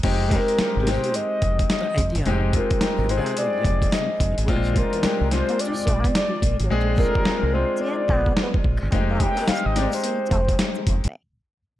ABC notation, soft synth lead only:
X:1
M:4/4
L:1/16
Q:"Swing 16ths" 1/4=108
K:Fdor
V:1 name="Soft synth lead"
z2 B4 c2 e4 e3 z | z2 B4 c2 d4 e3 z | z2 B4 c2 d4 d3 z | z2 B4 c2 d6 z2 |
z2 g2 f e d c6- c z2 |]